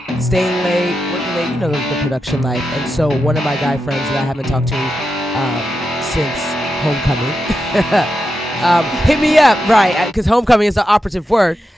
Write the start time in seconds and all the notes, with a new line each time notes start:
0.09 E2 B2
0.35 E2 B2 E3
0.62 G2 D3 G3
1.18 E2 B2 E3
1.46 E2 B2
1.74 D3 A3 D4
2.28 E2 B2
2.55 E2 B2 E3
2.83 E2 B2
3.10 E2 B2
3.36 E2 B2 E3
3.63 E2 B2
3.91 D3 A3 D4
4.44 E2 B2
4.72 E2 B2 E3
4.99 G2 D3 G3
5.54 E2 B2 E3
5.81 E2 B2 E3
6.08 E2 B2 E3
6.35 E2 B2 E3
6.62 E2 B2 E3
6.89 E2 B2 E3
7.17 E2 B2 E3
7.44 E2 B2 E3
7.71 E2 B2 E3
7.98 E2 B2 E3
8.25 E2 B2 E3
8.53 E2 B2 E3
8.80 E2 B2 E3
9.08 E2 B2 E3
9.34 E2 B2 E3
9.62 E2 B2 E3
9.89 G2 D3 G3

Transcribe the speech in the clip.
staying late, working late. You know the, the production life, and so one of my guy friends that I haven't talked to um since homecoming. um, hit me up, right? Because homecoming is the operative word.